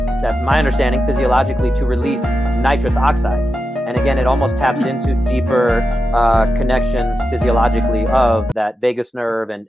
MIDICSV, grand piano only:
0, 0, Header, 1, 2, 480
1, 0, Start_track
1, 0, Tempo, 431655
1, 568, Time_signature, 4, 2, 24, 8
1, 9471, End_track
2, 0, Start_track
2, 0, Title_t, "Grand piano"
2, 0, Program_c, 0, 0
2, 84, Note_on_c, 0, 78, 84
2, 292, Note_off_c, 0, 78, 0
2, 325, Note_on_c, 0, 77, 91
2, 532, Note_off_c, 0, 77, 0
2, 565, Note_on_c, 0, 75, 95
2, 772, Note_off_c, 0, 75, 0
2, 816, Note_on_c, 0, 77, 77
2, 1019, Note_off_c, 0, 77, 0
2, 1042, Note_on_c, 0, 75, 82
2, 1251, Note_off_c, 0, 75, 0
2, 1289, Note_on_c, 0, 73, 86
2, 1740, Note_off_c, 0, 73, 0
2, 1767, Note_on_c, 0, 71, 84
2, 2219, Note_off_c, 0, 71, 0
2, 2247, Note_on_c, 0, 70, 79
2, 2454, Note_off_c, 0, 70, 0
2, 2494, Note_on_c, 0, 77, 107
2, 2698, Note_off_c, 0, 77, 0
2, 2729, Note_on_c, 0, 77, 88
2, 3405, Note_off_c, 0, 77, 0
2, 3680, Note_on_c, 0, 75, 82
2, 3890, Note_off_c, 0, 75, 0
2, 3937, Note_on_c, 0, 77, 87
2, 4139, Note_off_c, 0, 77, 0
2, 4175, Note_on_c, 0, 75, 94
2, 4378, Note_off_c, 0, 75, 0
2, 4413, Note_on_c, 0, 73, 119
2, 4617, Note_off_c, 0, 73, 0
2, 4647, Note_on_c, 0, 75, 84
2, 4854, Note_off_c, 0, 75, 0
2, 4892, Note_on_c, 0, 73, 82
2, 5097, Note_off_c, 0, 73, 0
2, 5121, Note_on_c, 0, 75, 84
2, 5330, Note_off_c, 0, 75, 0
2, 5370, Note_on_c, 0, 77, 79
2, 5820, Note_off_c, 0, 77, 0
2, 5849, Note_on_c, 0, 75, 88
2, 6055, Note_off_c, 0, 75, 0
2, 6086, Note_on_c, 0, 73, 75
2, 6293, Note_off_c, 0, 73, 0
2, 6330, Note_on_c, 0, 77, 112
2, 6536, Note_off_c, 0, 77, 0
2, 6573, Note_on_c, 0, 77, 75
2, 7247, Note_off_c, 0, 77, 0
2, 7526, Note_on_c, 0, 75, 95
2, 7733, Note_off_c, 0, 75, 0
2, 7765, Note_on_c, 0, 78, 86
2, 7972, Note_off_c, 0, 78, 0
2, 8003, Note_on_c, 0, 77, 94
2, 8211, Note_off_c, 0, 77, 0
2, 8243, Note_on_c, 0, 75, 98
2, 8452, Note_off_c, 0, 75, 0
2, 8493, Note_on_c, 0, 77, 80
2, 8697, Note_off_c, 0, 77, 0
2, 8718, Note_on_c, 0, 75, 79
2, 8928, Note_off_c, 0, 75, 0
2, 8965, Note_on_c, 0, 73, 83
2, 9418, Note_off_c, 0, 73, 0
2, 9471, End_track
0, 0, End_of_file